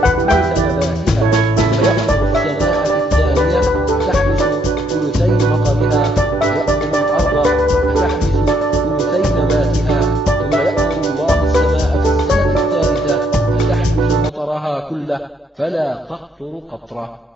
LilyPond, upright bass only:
\new Staff \with { instrumentName = "Upright bass" } { \clef bass \time 4/4 \key g \lydian \tempo 4 = 117 e,8 e,4. a,,2 | g,,8 r4. d,2 | fis,,8 r4. a,,2 | g,,8 r4. d,2 |
fis,,8 r4. a,,2 | g,,8 r4. d,2 | fis,,8 r4. a,,2 | }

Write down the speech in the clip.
ثلث نباتها ثم يأمر السماء في الثانية فتحبس ثلثي مطرها ويأمر الأرض فتحبس ثلثي نباتها ثم يأمر الله السماء في السنة الثالثة فتحبس مطرها كله فلا تقطر قطرة